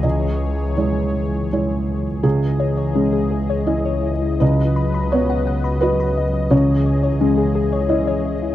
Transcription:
<<
  \new Staff \with { instrumentName = "Synth pluck" } { \time 3/4 \key cis \minor \tempo 4 = 84 r2. | cis'16 r16 cis''16 cis''16 cis'16 gis'16 gis'16 cis''16 cis'16 cis''16 e'16 e'16 | b'16 r16 b''16 b''16 b'16 fis''16 fis''16 b''16 b'16 b''16 dis''16 dis''16 | cis'16 r16 cis''16 cis''16 cis'16 gis'16 gis'16 cis''16 cis'16 cis''16 e'16 e'16 | }
  \new Staff \with { instrumentName = "Analog synth pad" } { \time 3/4 \key cis \minor << { cis''2. | dis''2.~ | dis''2.~ | dis''2. | } \\ { <e gis'>2. | <e gis'>2. | <fis b'>2. | <e gis'>2. | } >> }
  \new Staff \with { instrumentName = "Felt piano" } { \time 3/4 \key cis \minor << { dis''4 cis''4 r4 | gis'2. | dis''4 cis''4 b'4 | cis''2. | } \\ { cis,4 <gis e'>4 <gis e' cis''>4 | cis,4 gis4 <e' dis''>4 | cis,4 b4 <fis' dis''>4 | cis,4 gis4 <e' dis''>4 | } >> }
  \new Staff \with { instrumentName = "Double bass" } { \clef bass \time 3/4 \key cis \minor cis,2. | cis,2.~ | cis,2.~ | cis,2. | }
>>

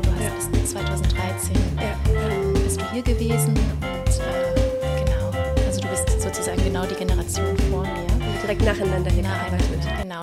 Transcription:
<<
  \new Staff \with { instrumentName = "Alto flute" } { \time 4/4 \key g \dorian \tempo 4 = 119 f'2.~ f'8 r8 | a'8 g'4 r8 a'4 r8 c''8~ | c''2~ c''8 c''4 c''8 | a'8 a'8 g'8 a'8 f'8 g'8 g'8 f'8~ |
f'2.~ f'8 r8 | }
  \new Staff \with { instrumentName = "Clean electric guitar" } { \time 4/4 \key g \dorian r16 <f' bes' d'' f''>16 <f' bes' d'' g''>16 r8. <f' bes' d'' f''>16 r8 <f' bes' d'' f''>16 <f' bes' d'' g''>16 r8. <f' bes' d'' g''>16 r16 | r16 <c' f' a' e''>16 <c' f' a' f''>16 r8. <c' f' a' e''>16 r8. <c' f' a' f''>16 r8. <c' f' a' f''>16 r16 | r16 <c' f' g' d''>16 <c' f' g' e''>16 r8. <c' f' g' d''>16 r8. <c' f' g' e''>16 r8. <c' f' g' e''>16 r16 | r16 <d' g' a' d''>16 <d' g' a' e''>16 r8. <d' g' a' d''>16 r8. <d' g' a' e''>16 r8. <d' g' a' e''>16 r16 |
r16 <bes f' g' d''>16 <bes f' g' e''>16 r8. <bes f' g' d''>16 r8. <bes f' g' e''>16 r8. <bes f' g' e''>8 | }
  \new Staff \with { instrumentName = "Fingered electric bass" } { \clef bass \time 4/4 \key g \dorian g,,8 r16 g,,16 r8 d,8 r16 g,16 r16 f,16 r16 d,16 c,16 cis,16 | d,8 r16 d,16 f,8 r8. d,16 d8 d,8 fis,,8 | g,,8 r16 g,,16 r8 d,8 r16 g,16 f,16 d,16 r16 g,16 r16 e,,16 | f,,8 r16 f,,16 g,,8 r8. f,,16 f,8 d,8 fis,,8 |
g,,8 r16 g,,16 r8 d,8 r16 g,16 r16 f,16 r16 d,16 c,16 cis,16 | }
  \new DrumStaff \with { instrumentName = "Drums" } \drummode { \time 4/4 <hh bd>16 <hh sn>16 hh16 hh16 <bd sn>16 hh16 hh16 hh16 <hh bd>16 hh16 hh16 hh16 <bd sn>16 hh16 hh16 hh16 | <hh bd>16 <hh sn>16 hh16 hh16 <bd sn>16 hh16 hh16 hh16 <hh bd>16 hh16 hh16 hh16 <bd sn>16 hh16 hh16 hh16 | <hh bd>16 <hh sn>16 hh16 hh16 <bd sn>16 hh16 hho16 hh16 <hh bd>16 hh16 hh16 hh16 <bd sn>16 hh16 hho16 hh16 | <hh bd>16 hh16 hh16 hh16 <bd sn>16 hh16 hh16 hh16 <hh bd>16 hh16 hh16 hh16 <bd sn>16 hh16 hh16 hh16 |
<hh bd>16 hh16 hh16 hh16 <bd sn>16 hh16 hh16 hh16 <hh bd>16 hh16 hh16 hh16 <bd sn>16 hh16 hh16 hh16 | }
>>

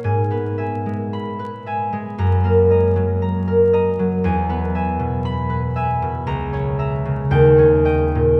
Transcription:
<<
  \new Staff \with { instrumentName = "Harp" } { \time 4/4 \key e \lydian \tempo 4 = 58 << { r4 b''4 ais''2 | r4 b''4 ais''4 g''4 | } \\ { gis''16 b'16 <e'' gis''>16 gis8 b'16 <e'' gis''>16 gis16 r16 ais'16 <dis'' ais''>16 fis16 ais''16 ais'16 <dis'' ais''>16 fis16 | gis''16 b'16 <e'' gis''>16 b,8 b'16 <e'' gis''>16 b,16 r16 cis''16 <e'' ais''>16 cis16 r16 cis''16 <dis'' g''>16 ais,16 | } >> }
  \new Staff \with { instrumentName = "Harp" } { \clef bass \time 4/4 \key e \lydian gis,16 b4.~ b16 fis,16 ais4.~ ais16 | e,16 b4.~ b16 cis,16 cis'8. dis,16 cis'8. | }
>>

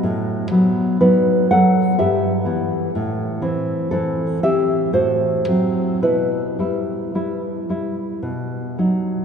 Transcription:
\new Staff \with { instrumentName = "Nylon-string guitar" } { \time 3/4 \key e \minor \tempo 4 = 59 << { r4 <dis' b'>8 <a' fis''>8 <g' e''>4 | r4 <c' a'>8 <g' e''>8 <fis' c''>4 | <e' b'>2 r4 | } \\ { a,8 <fis b>8 <fis b>8 <fis b>8 g,8 <e b>8 | a,8 <e c'>8 e8 <e c'>8 a,8 <fis c'>8 | b,8 <g e'>8 <g e'>8 <g e'>8 b,8 <fis dis'>8 | } >> }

